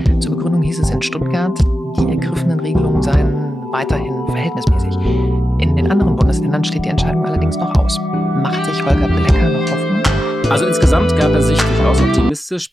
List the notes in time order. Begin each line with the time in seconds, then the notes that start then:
Already playing: E3 B3 C4 G4 E5 A5 C6
0.04 E3 B3 C4 G4, kick
0.64 muted slap bass stroke
0.82 G1
1.21 C3
1.60 kick
1.97 C2 E3 B3 C4 G4
2.18 C3
2.36 C3
2.74 B1 A3 B3 F#4 G4 A4 F#5 B5
2.95 B1
3.12 B1 A3 B3 F#4 G4, kick
3.90 A1
4.28 B2
4.67 F#2, kick
5.05 B1 A3 B3 F#4 G4
5.63 E2
5.82 A3 B3 F#4 G4
6.01 B1
6.20 E3 G3 D4 F#4 E5 F#5 D6, kick
6.79 muted slap bass stroke
6.97 E1
7.36 E2
7.75 kick
8.13 E3 G3 D4 F#5
8.53 G4
8.89 D2 E3 G3 D4 F#5, kick
9.10 E2
9.27 A1 E3 A3 D4 G4 A4 C5 E5 D6, kick, closed hi-hat
9.67 closed hi-hat
10.05 G1, clap, closed hi-hat
10.44 A2 B4, closed hi-hat
10.82 E2, kick, closed hi-hat
11.20 A1 E3 A3 D4 G4, closed hi-hat
11.59 A4, clap, closed hi-hat
11.79 C2
11.97 C3 G3 B3 E4 G4 C6, closed hi-hat
12.18 C2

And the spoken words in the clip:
Zur Begründung hieß es in Stuttgart, die ergriffenen Regelungen seien weiterhin verhältnismäßig. In den anderen Bundesländern steht die Entscheidung allerdings noch aus. Macht sich Holger Blecker noch Hoffnung? Also insgesamt gab er sich durchaus optimistisch.